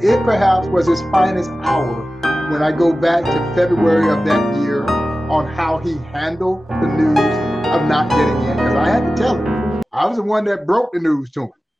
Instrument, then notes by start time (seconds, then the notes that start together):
grand piano
Already playing: A#2 D3 A#3 F4 A#4 G5 A#5
0.08 D#1 D#2 A#4 G5 A#5
0.61 D#3 A#3 G4
0.87 C5 C6
1.14 D#3 A#3 G4 D5 D6
1.66 C2 C5 G5 C6
2.23 D#3 C4 G4 G5 D#6 G6
2.75 D#3 C4 G4
3.23 A#1 D3 A#5
3.27 D4 G4 A#4 G5
3.77 G#2 D#3 C4 G#4
4.03 C5 C6
4.30 A#2 G#3 C4 F4 D5 A#5 D6
4.83 D#2 G3 A#3
4.87 D#1 D#4 D#5 A#5 D#6
6.69 D#1 D#2
6.82 F#3
6.93 A#3
7.06 D#4
7.16 F#4 G#4 D#5 G#5
7.31 D#4
7.42 A#3
7.53 F#4
7.64 D#4 A#4 F#5 A#5
7.78 A#3
7.88 F#3
8.00 A#2
8.10 D#1 D#2 B4 G#5 B5
8.22 G#3
8.34 B3
8.47 F4
8.58 B3 D#4 B4 D#5
8.70 G#3
8.81 D#3
8.93 B3
9.04 F4
9.16 B3
9.28 G#3
9.39 D#3
9.46 D2
9.62 G#3
9.73 A#3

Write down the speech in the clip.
It perhaps was his finest hour when I go back to February of that year on how he handled the news of not getting in, because I had to tell him. I was the one that broke the news to him.